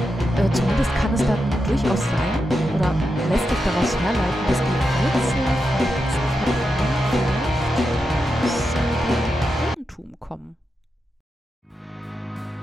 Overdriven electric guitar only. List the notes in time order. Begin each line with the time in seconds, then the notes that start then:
0.02 A#2 F3
0.19 A#2 F3
0.36 A#2 F3
0.52 A#2 F3
0.68 C#3 G#3 C#4
0.84 C#3 G#3 C#4
1.01 C#3 G#3
1.20 C#3 G#3
1.35 C#3 G#3
1.52 C#3 G#3
1.68 C#3 G#3
1.84 C#3 G#3
2.00 C#3 G#3 C#4
2.17 G#2 D#3 G#3
2.35 G#2 D#3
2.51 G#2 D#3
2.68 G#2 D#3
2.85 G#2 D#3
3.01 G#2 D#3
3.16 G#2 D#3
3.32 G#2 D#3 G#3
3.48 G#2 D#3 G#3
3.81 G#2 D#3 G#3
3.98 G#2 D#3 G#3
4.14 G#2 D#3 G#3
4.45 G#2 D#3 G#3
4.63 G#2 D#3 G#3
4.80 C3 G3 C4
4.96 C3 G3 C4
5.12 C3 G3 C4
5.29 C3 G3 C4
5.45 C3 G3 C4
5.62 C3 G3 C4
5.79 C3 G3 C4
5.95 C3 G3 C4
6.12 G#2 D#3 G#3
6.28 G#2 D#3 G#3
6.44 G#2 D#3 G#3
6.61 G#2 D#3 G#3
6.77 G#2 D#3 G#3
6.93 G#2 D#3 G#3
7.09 G#2 D#3 G#3
7.27 G#2 D#3 G#3
7.44 D#2 A#2 D#3
7.60 D#2 A#2 D#3
7.75 D#2 A#2 D#3
7.93 D#2 A#2 D#3
8.09 D#2 A#2 D#3
8.25 D#2 A#2 D#3
8.41 D#2 A#2 D#3
8.58 D#2 A#2 D#3
8.75 D#2 A#2 D#3
8.91 D#2 A#2 D#3
9.07 D#2 A#2 D#3
9.25 D#2 A#2 D#3
9.40 D#2 A#2 D#3
9.58 D#2 A#2 D#3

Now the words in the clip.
Äh, zumindest kann es dann durchaus sein oder lässt sich daraus herleiten, dass die Wurzeln von Hexenverbrennung vielleicht äh, ja aus äh, dem Heidentum kommen.